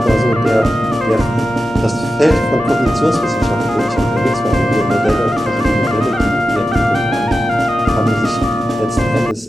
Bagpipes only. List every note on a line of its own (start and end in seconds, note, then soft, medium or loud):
0.00 9.31 A#2 medium
0.00 9.31 A#3 medium
0.07 0.33 C5 loud
0.33 0.45 D5 loud
0.33 0.36 F5 loud
0.45 0.62 F5 medium
0.62 0.91 D#5 loud
0.91 1.01 D5 loud
1.01 1.10 C5 medium
1.10 1.21 C5 medium
1.10 1.13 D5 medium
1.21 2.31 A#4 medium
2.31 2.60 C5 loud
2.60 2.68 D5 medium
2.68 2.86 F5 loud
2.86 3.14 D#5 medium
3.14 3.23 D5 medium
3.23 3.42 C5 medium
3.42 3.69 A#4 medium
3.69 3.79 G#4 medium
3.79 3.88 C5 loud
3.88 3.92 D5 medium
3.92 3.97 C5 medium
3.97 4.17 A#4 medium
4.17 4.34 C5 medium
4.34 4.53 D5 loud
4.53 4.81 C5 loud
4.81 4.90 D5 loud
4.90 5.05 F5 medium
5.05 5.09 G5 loud
5.09 5.32 D#5 loud
5.32 5.36 F5 medium
5.36 5.46 D5 medium
5.46 5.60 C5 loud
5.60 5.64 D5 loud
5.64 5.87 C5 loud
5.87 6.01 D5 loud
5.87 5.91 F5 loud
6.01 6.13 D#5 loud
6.13 6.17 G5 loud
6.17 6.56 F5 loud
6.56 6.72 D5 loud
6.72 6.95 F5 loud
6.72 6.75 G5 loud
6.95 7.12 G5 loud
7.12 7.28 G#5 loud
7.28 7.49 G5 loud
7.28 7.32 A#5 loud
7.49 7.69 F5 loud
7.69 7.85 D#5 loud
7.85 8.08 D5 loud
7.85 7.88 F5 loud
8.08 8.25 F5 loud
8.25 8.44 D#5 loud
8.44 8.98 D5 medium
8.98 9.26 C5 loud
9.26 9.31 D5 medium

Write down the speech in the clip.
wir mal so, der, der, das Feld von Kognitionswissenschaft, wo ich unterwegs war, wo wir Modelle, also die Modelle, die wir entwickelt haben, haben sich letzten Endes